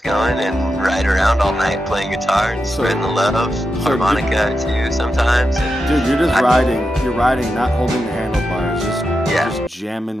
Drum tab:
CC |------|------|------|------|
HH |------|------|------|------|
SD |------|------|------|------|
BD |------|------|------|------|

CC |x-----|------|------|
HH |--x-x-|x-x-x-|x-x-x-|
SD |----o-|----o-|----o-|
BD |o-----|o-----|o-----|